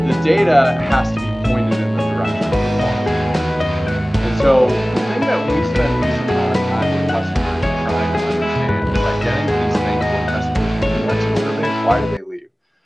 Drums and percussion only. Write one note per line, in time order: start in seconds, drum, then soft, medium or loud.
0.11 snare loud
0.11 closed hi-hat medium
0.38 closed hi-hat medium
0.65 closed hi-hat medium
0.92 kick loud
0.92 closed hi-hat medium
1.18 closed hi-hat medium
1.45 kick medium
1.45 closed hi-hat medium
1.72 snare loud
1.72 closed hi-hat medium
2.00 closed hi-hat medium
2.27 snare medium
2.41 snare medium
2.53 kick loud
2.53 crash loud
2.81 ride medium
3.07 ride medium
3.34 snare loud
3.34 ride medium
3.61 ride medium
3.88 ride medium
4.14 kick loud
4.14 ride loud
4.42 kick medium
4.42 ride medium
4.69 ride medium
4.96 snare loud
4.96 ride medium
5.22 ride medium
5.50 ride medium
5.76 kick loud
5.76 ride loud
6.03 ride medium
6.28 ride medium
6.54 snare loud
6.54 ride medium
6.82 ride medium
7.08 ride medium
7.36 kick loud
7.36 ride loud
7.62 kick medium
7.62 ride medium
7.89 ride medium
8.17 snare medium
8.30 snare medium
8.56 mid tom medium
8.69 mid tom medium
8.82 floor tom medium
8.95 kick loud
8.95 crash loud
9.22 ride medium
9.48 ride medium
9.74 snare loud
9.74 ride medium
10.02 ride medium
10.28 ride medium
10.55 kick loud
10.55 ride loud
10.82 kick medium
10.82 ride medium
11.09 ride medium
11.36 snare loud
11.36 ride loud
11.64 ride medium
11.91 ride medium